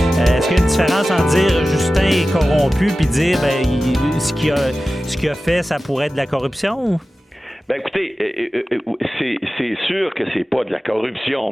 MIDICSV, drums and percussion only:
0, 0, Header, 1, 2, 480
1, 0, Start_track
1, 0, Key_signature, 1, "major"
1, 0, Tempo, 612870
1, 1171, Time_signature, 4, 2, 24, 8
1, 7758, End_track
2, 0, Start_track
2, 0, Title_t, "Drums"
2, 95, Note_on_c, 9, 42, 55
2, 101, Note_on_c, 9, 38, 38
2, 174, Note_off_c, 9, 42, 0
2, 179, Note_off_c, 9, 38, 0
2, 206, Note_on_c, 9, 42, 84
2, 208, Note_on_c, 9, 36, 97
2, 285, Note_off_c, 9, 42, 0
2, 286, Note_off_c, 9, 36, 0
2, 337, Note_on_c, 9, 42, 52
2, 415, Note_off_c, 9, 42, 0
2, 450, Note_on_c, 9, 36, 96
2, 452, Note_on_c, 9, 42, 86
2, 528, Note_off_c, 9, 36, 0
2, 530, Note_off_c, 9, 42, 0
2, 577, Note_on_c, 9, 42, 55
2, 655, Note_off_c, 9, 42, 0
2, 687, Note_on_c, 9, 54, 90
2, 694, Note_on_c, 9, 38, 115
2, 765, Note_off_c, 9, 54, 0
2, 772, Note_off_c, 9, 38, 0
2, 815, Note_on_c, 9, 42, 61
2, 893, Note_off_c, 9, 42, 0
2, 924, Note_on_c, 9, 42, 68
2, 1002, Note_off_c, 9, 42, 0
2, 1060, Note_on_c, 9, 42, 54
2, 1069, Note_on_c, 9, 38, 34
2, 1138, Note_off_c, 9, 42, 0
2, 1147, Note_off_c, 9, 38, 0
2, 1167, Note_on_c, 9, 42, 92
2, 1170, Note_on_c, 9, 36, 118
2, 1246, Note_off_c, 9, 42, 0
2, 1248, Note_off_c, 9, 36, 0
2, 1302, Note_on_c, 9, 42, 48
2, 1380, Note_off_c, 9, 42, 0
2, 1407, Note_on_c, 9, 42, 77
2, 1485, Note_off_c, 9, 42, 0
2, 1537, Note_on_c, 9, 42, 56
2, 1538, Note_on_c, 9, 36, 83
2, 1616, Note_off_c, 9, 36, 0
2, 1616, Note_off_c, 9, 42, 0
2, 1656, Note_on_c, 9, 38, 104
2, 1657, Note_on_c, 9, 54, 93
2, 1735, Note_off_c, 9, 38, 0
2, 1735, Note_off_c, 9, 54, 0
2, 1782, Note_on_c, 9, 42, 53
2, 1860, Note_off_c, 9, 42, 0
2, 1889, Note_on_c, 9, 36, 88
2, 1892, Note_on_c, 9, 42, 63
2, 1968, Note_off_c, 9, 36, 0
2, 1970, Note_off_c, 9, 42, 0
2, 2025, Note_on_c, 9, 42, 60
2, 2030, Note_on_c, 9, 38, 35
2, 2103, Note_off_c, 9, 42, 0
2, 2109, Note_off_c, 9, 38, 0
2, 2131, Note_on_c, 9, 36, 92
2, 2133, Note_on_c, 9, 42, 82
2, 2209, Note_off_c, 9, 36, 0
2, 2211, Note_off_c, 9, 42, 0
2, 2264, Note_on_c, 9, 42, 54
2, 2342, Note_off_c, 9, 42, 0
2, 2372, Note_on_c, 9, 36, 103
2, 2377, Note_on_c, 9, 42, 76
2, 2450, Note_off_c, 9, 36, 0
2, 2455, Note_off_c, 9, 42, 0
2, 2504, Note_on_c, 9, 42, 55
2, 2583, Note_off_c, 9, 42, 0
2, 2608, Note_on_c, 9, 54, 84
2, 2618, Note_on_c, 9, 38, 109
2, 2686, Note_off_c, 9, 54, 0
2, 2696, Note_off_c, 9, 38, 0
2, 2743, Note_on_c, 9, 42, 59
2, 2822, Note_off_c, 9, 42, 0
2, 2852, Note_on_c, 9, 36, 97
2, 2853, Note_on_c, 9, 42, 67
2, 2930, Note_off_c, 9, 36, 0
2, 2931, Note_off_c, 9, 42, 0
2, 2985, Note_on_c, 9, 42, 55
2, 2994, Note_on_c, 9, 38, 32
2, 3064, Note_off_c, 9, 42, 0
2, 3073, Note_off_c, 9, 38, 0
2, 3092, Note_on_c, 9, 36, 119
2, 3093, Note_on_c, 9, 42, 97
2, 3171, Note_off_c, 9, 36, 0
2, 3171, Note_off_c, 9, 42, 0
2, 3226, Note_on_c, 9, 42, 48
2, 3304, Note_off_c, 9, 42, 0
2, 3333, Note_on_c, 9, 42, 82
2, 3411, Note_off_c, 9, 42, 0
2, 3463, Note_on_c, 9, 42, 55
2, 3542, Note_off_c, 9, 42, 0
2, 3575, Note_on_c, 9, 54, 91
2, 3580, Note_on_c, 9, 38, 110
2, 3653, Note_off_c, 9, 54, 0
2, 3658, Note_off_c, 9, 38, 0
2, 3704, Note_on_c, 9, 42, 51
2, 3783, Note_off_c, 9, 42, 0
2, 3811, Note_on_c, 9, 36, 90
2, 3816, Note_on_c, 9, 42, 68
2, 3889, Note_off_c, 9, 36, 0
2, 3895, Note_off_c, 9, 42, 0
2, 3944, Note_on_c, 9, 42, 57
2, 3949, Note_on_c, 9, 38, 36
2, 4023, Note_off_c, 9, 42, 0
2, 4028, Note_off_c, 9, 38, 0
2, 4051, Note_on_c, 9, 36, 103
2, 4053, Note_on_c, 9, 42, 86
2, 4129, Note_off_c, 9, 36, 0
2, 4132, Note_off_c, 9, 42, 0
2, 4183, Note_on_c, 9, 42, 52
2, 4261, Note_off_c, 9, 42, 0
2, 4292, Note_on_c, 9, 36, 98
2, 4298, Note_on_c, 9, 42, 82
2, 4370, Note_off_c, 9, 36, 0
2, 4376, Note_off_c, 9, 42, 0
2, 4424, Note_on_c, 9, 42, 54
2, 4502, Note_off_c, 9, 42, 0
2, 4523, Note_on_c, 9, 54, 82
2, 4538, Note_on_c, 9, 38, 101
2, 4602, Note_off_c, 9, 54, 0
2, 4616, Note_off_c, 9, 38, 0
2, 4661, Note_on_c, 9, 42, 60
2, 4740, Note_off_c, 9, 42, 0
2, 4770, Note_on_c, 9, 42, 64
2, 4849, Note_off_c, 9, 42, 0
2, 4902, Note_on_c, 9, 42, 55
2, 4980, Note_off_c, 9, 42, 0
2, 5009, Note_on_c, 9, 42, 97
2, 5010, Note_on_c, 9, 36, 120
2, 5087, Note_off_c, 9, 42, 0
2, 5088, Note_off_c, 9, 36, 0
2, 5141, Note_on_c, 9, 42, 47
2, 5220, Note_off_c, 9, 42, 0
2, 5248, Note_on_c, 9, 42, 83
2, 5327, Note_off_c, 9, 42, 0
2, 5377, Note_on_c, 9, 36, 85
2, 5378, Note_on_c, 9, 42, 54
2, 5455, Note_off_c, 9, 36, 0
2, 5456, Note_off_c, 9, 42, 0
2, 5493, Note_on_c, 9, 54, 88
2, 5495, Note_on_c, 9, 38, 115
2, 5571, Note_off_c, 9, 54, 0
2, 5573, Note_off_c, 9, 38, 0
2, 5618, Note_on_c, 9, 42, 48
2, 5696, Note_off_c, 9, 42, 0
2, 5728, Note_on_c, 9, 36, 94
2, 5731, Note_on_c, 9, 46, 64
2, 5806, Note_off_c, 9, 36, 0
2, 5809, Note_off_c, 9, 46, 0
2, 5861, Note_on_c, 9, 42, 61
2, 5866, Note_on_c, 9, 38, 37
2, 5939, Note_off_c, 9, 42, 0
2, 5944, Note_off_c, 9, 38, 0
2, 5968, Note_on_c, 9, 36, 95
2, 5968, Note_on_c, 9, 42, 85
2, 6046, Note_off_c, 9, 42, 0
2, 6047, Note_off_c, 9, 36, 0
2, 6099, Note_on_c, 9, 42, 53
2, 6177, Note_off_c, 9, 42, 0
2, 6209, Note_on_c, 9, 36, 93
2, 6212, Note_on_c, 9, 42, 78
2, 6287, Note_off_c, 9, 36, 0
2, 6290, Note_off_c, 9, 42, 0
2, 6339, Note_on_c, 9, 42, 52
2, 6417, Note_off_c, 9, 42, 0
2, 6444, Note_on_c, 9, 54, 84
2, 6456, Note_on_c, 9, 38, 55
2, 6523, Note_off_c, 9, 54, 0
2, 6534, Note_off_c, 9, 38, 0
2, 6586, Note_on_c, 9, 38, 57
2, 6664, Note_off_c, 9, 38, 0
2, 6698, Note_on_c, 9, 38, 95
2, 6776, Note_off_c, 9, 38, 0
2, 6827, Note_on_c, 9, 38, 90
2, 6905, Note_off_c, 9, 38, 0
2, 7758, End_track
0, 0, End_of_file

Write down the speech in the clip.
Euh, est-ce qu'il y a une différence en dire Justin est corrompu puis dire ben, ce qu'il a, ce qu'il a fait, ça pourrait être de la corruption? Ben écoutez, euh, euh, euh, c'est, sûr que c'est pas de la corruption.